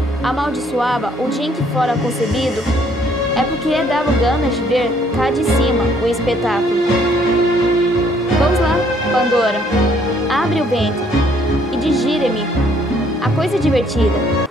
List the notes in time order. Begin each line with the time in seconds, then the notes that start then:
Already playing: F3 D#4 G#4 C#5 F5, cymbal swell
0.19 C#3 C#4
0.90 C#3 C#4
1.25 C#3 D#4
1.60 taiko mid
1.96 C#3 G#3, taiko mid
2.31 C#3 C#4, taiko low
2.66 A#1 A#2 F3 C#4 F4 A#4 C#5 F5, taiko, sub drop
3.02 A#1 A#2 C#5 D#5, taiko low
3.37 A#1 A#2 C#5 F5
3.72 C5
4.07 A#1 A#2 F3 C#4 A#4 C#5 F5, taiko
4.43 A#1 A#2 C#5 D#5
4.78 A#1 A#2 C#5 F5
5.12 A#1 A#2 G#4 C#5, taiko low
5.47 A#1 A#2 F3 C#4 F4 A#4 C#5 F5, taiko
5.83 A#1 A#2 C#5 D#5, taiko low
6.18 A#1 A#2 F4 C#5 F5
6.89 A#1 A#2 F3 C#4 C#5 F5, taiko
7.24 A#1 A#2 C#5 D#5
7.59 A#1 A#2 C#5 F5
7.94 A#1 A#2 C#5, taiko low
8.29 G#1 G#2 F#3 D#4 G#4 C5 D#5 F#5 G#5, taiko
8.65 G#1 G#2 D#5 F5, taiko low
9.01 G#1 G#2 D#5 F#5
9.71 G#1 G#2 F#3 D#4 A#4 D#5 F#5, taiko
10.08 G#1 G#2 D#5 F5
10.42 G#1 G#2 G#4 D#5 F#5
10.66 G#4
10.77 G#1 G#2 D#5, taiko low
10.89 F#4
11.12 C#2 C#3 F3 D#4 F4 D#5 F5, taiko
11.48 C#2 C#3 D#5, taiko low
11.83 C#2 C#3 F5
12.55 C#2 C#3 F3 D#4, taiko
12.89 C#2 C#3 D#5, taiko high
13.25 C#2 C#3 C#5, taiko low-mid
13.60 C#2 C#3, taiko low
13.95 A#1 A#2 F3 C#4 F4 A#4 C#5 F5 A#5, taiko
14.30 C#5 A#5 C#6, taiko low